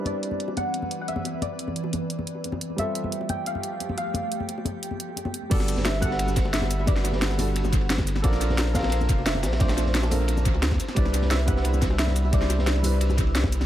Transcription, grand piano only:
\new Staff \with { instrumentName = "Grand piano" } { \time 4/4 \key g \major \tempo 4 = 176 <g c' d' e' b'>1~ | <g c' d' e' b'>2.~ <g c' d' e' b'>8 r8 | <g c' f' g' a'>1~ | <g c' f' g' a'>1 |
<g b d' fis' a'>4. <g b d' fis' a'>2~ <g b d' fis' a'>8 | <g b d' fis' b'>4. <g b d' fis' a'>2~ <g b d' fis' a'>8 | <c' d' f' a' bes'>4. <c' d' f' a' bes'>2~ <c' d' f' a' bes'>8 | <a c' d' f' c''>4. <c' d' f' a' bes'>2 r8 |
<g c' d' e' b'>4. <g c' d' e' b'>2~ <g c' d' e' b'>8 | <g c' d' e' c''>4. <g c' d' e' b'>2~ <g c' d' e' b'>8 | }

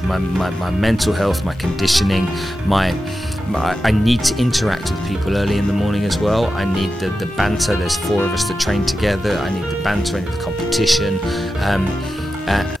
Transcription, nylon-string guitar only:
\new Staff \with { instrumentName = "Nylon-string guitar" } { \time 4/4 \key c \minor \tempo 4 = 188 r4 <c' ees' g'>8 r4. <c' ees' g'>8 r8 | r4 <c' ees' g'>8 r4. <c' ees' g'>8 r8 | r4 <c' ees' f'>8 r4. <c' ees' g'>8 r8 | r4 <c' ees' g'>8 r4. <c' ees' g'>8 r8 |
r4 <c' ees' g'>8 r4. <c' ees' bes'>8 r8 | r4 <aes c' f'>8 r4. <aes c' f'>8 r8 | r4 <aes c' f'>8 r4. <aes c' f'>8 r8 | r4 <bes d' f'>8 r4. <bes d' f'>8 r8 |
r4 <bes d' f'>8 r4. <bes d' f'>8 r8 | r4 <c' ees' g'>8 r4. <c' ees' g'>8 r8 | }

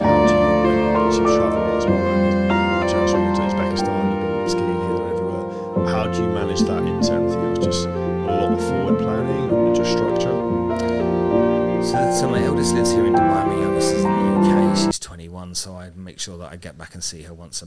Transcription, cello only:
\new Staff \with { instrumentName = "Cello" } { \clef bass \time 3/4 \key g \dorian \tempo 4 = 97 a2. | g2.~ | g4 f4. r8 | \key f \major f8 f8 f8 f8 f8 f8 |
f8 f8 f8 f8 f8 f8 | f8 f8 f8 f8 f8 f8 | f8 f8 f8 f8 f8 f8 | e8 e8 e8 e8 e8 e8 | }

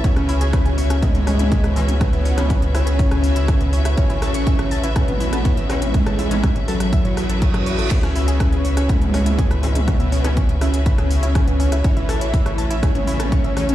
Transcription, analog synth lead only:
\new Staff \with { instrumentName = "Analog synth lead" } { \time 4/4 \key cis \minor \tempo 4 = 122 cis'2 gis2 | b4. cis'2~ cis'8 | cis'2 b2 | gis4. fis2~ fis8 |
cis'2 gis2 | b4. cis'2~ cis'8 | e'2 cis'2 | }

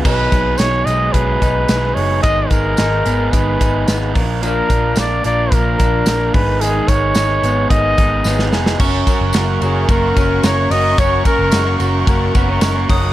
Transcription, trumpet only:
\new Staff \with { instrumentName = "Trumpet" } { \time 4/4 \key ges \major \tempo 4 = 110 b'4 des''8 dis''8 b'4. des''8 | ees''8 bes'4. ces''4. r8 | bes'4 d''8 d''8 bes'4. ces''8 | aes'8 des''4. ees''4. r8 |
r4. aes'8 bes'4 des''8 ees''8 | des''8 bes'4 r2 r8 | }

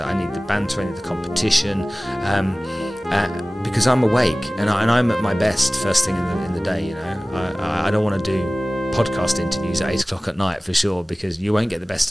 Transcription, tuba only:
\new Staff \with { instrumentName = "Tuba" } { \clef bass \time 2/4 \tempo 4 = 120 c,4 c,4 | f,4 des,4 | c,4 e,4 | f,4 g,4 |
c,4 g,4 | f,4 c,4 | c,4 g,4 | c,4 g,4 |
c,2~ | c,2 | }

